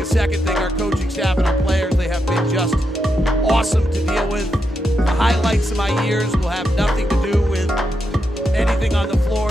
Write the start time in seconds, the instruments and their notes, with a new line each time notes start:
Already playing: ambient pad C#4 D#4 F4 C5
0.02 cross-stick
0.11 fm bass D#2, ambient pad F#4 A#4, vibraphone A#4, kick, closed hi-hat
0.25 cross-stick
0.34 open hi-hat
0.47 fm bass D#1, fm electric piano F#4 C#5 D#5 F5, closed hi-hat
0.56 clap, closed hi-hat
0.70 closed hi-hat
0.79 open hi-hat
0.92 fm bass C#2, kick, closed hi-hat, high woodblock
1.01 closed hi-hat
1.15 vibraphone C#5, closed hi-hat
1.24 kick, open hi-hat
1.37 fm bass A#1, fm electric piano F#4 C#5 D#5 F5
1.46 clap, closed hi-hat
1.60 kick
1.69 fm bass D#2, open hi-hat
1.82 cross-stick
1.91 fm bass A#1, ambient pad C#4 G#4 C5, vibraphone C5, kick, closed hi-hat
2.05 cross-stick
2.14 open hi-hat
2.27 fm bass A#2, fm electric piano C#4 G#4 A#4 C5, ambient pad G#4, closed hi-hat
2.36 clap, closed hi-hat
2.50 closed hi-hat
2.59 open hi-hat
2.73 fm bass G#1, kick, closed hi-hat, high woodblock
2.82 closed hi-hat
2.95 vibraphone D#5, closed hi-hat
3.04 kick, open hi-hat, high woodblock
3.18 fm bass F1
3.27 clap, closed hi-hat
3.49 fm bass A#1, fm electric piano C#4 G#4 A#4 C5, open hi-hat, high woodblock
3.63 cross-stick
3.72 fm bass D#2, ambient pad F#4 A#4, vibraphone A#4, kick, closed hi-hat
3.86 cross-stick
3.95 open hi-hat
4.08 fm bass D#1, fm electric piano F#4 C#5 D#5 F5, closed hi-hat
4.14 ambient pad C#5, clap, closed hi-hat
4.31 closed hi-hat
4.40 open hi-hat
4.53 fm bass C#2, kick, closed hi-hat, high woodblock
4.62 closed hi-hat
4.76 vibraphone A#4, closed hi-hat
4.85 kick, open hi-hat
4.98 fm bass A#1, fm electric piano F#4 C#5 D#5 F#5
5.07 clap, closed hi-hat
5.21 fm bass C#2
5.30 fm bass D#2, fm electric piano F#4 C#5 D#5 F5, snare, open hi-hat
5.43 fm bass C#2, snare
5.53 fm bass A#1, vibraphone G#4, ambient pad G#4 C5, kick, closed hi-hat, crash
5.66 cross-stick
5.75 open hi-hat
5.89 fm bass A#2, fm electric piano C#4 G#4 A#4 C5, closed hi-hat
5.98 clap, closed hi-hat
6.11 closed hi-hat
6.20 open hi-hat
6.34 fm bass G#1, kick, closed hi-hat, high woodblock
6.43 closed hi-hat
6.56 vibraphone C5, closed hi-hat
6.65 kick, open hi-hat, high woodblock
6.79 fm bass F1
6.88 clap, closed hi-hat
7.10 fm bass A#1, fm electric piano C#4 G#4 A#4 C5, open hi-hat, high woodblock
7.24 cross-stick
7.33 fm bass D#2, ambient pad F#4 A#4, vibraphone A#4, kick, closed hi-hat
7.46 cross-stick
7.55 open hi-hat
7.69 fm bass D#1, fm electric piano F#4 C#5 D#5 F5, closed hi-hat
7.78 clap, closed hi-hat
7.92 closed hi-hat
8.01 ambient pad C#5, open hi-hat
8.14 fm bass C#2, kick, closed hi-hat, high woodblock
8.23 closed hi-hat
8.37 vibraphone C#5, closed hi-hat
8.46 kick, open hi-hat
8.59 fm bass A#1, fm electric piano F#4 C#5 D#5 F5
8.68 clap, closed hi-hat
8.82 kick
8.91 fm bass D#2, open hi-hat
9.04 cross-stick
9.13 fm bass A#1, ambient pad F4 G#4 C5, vibraphone C5, kick, closed hi-hat
9.27 cross-stick
9.36 open hi-hat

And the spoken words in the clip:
a second, thank our coaching staff and our players. They have been just awesome to deal with. The highlights of my years will have nothing to do with anything on the floor.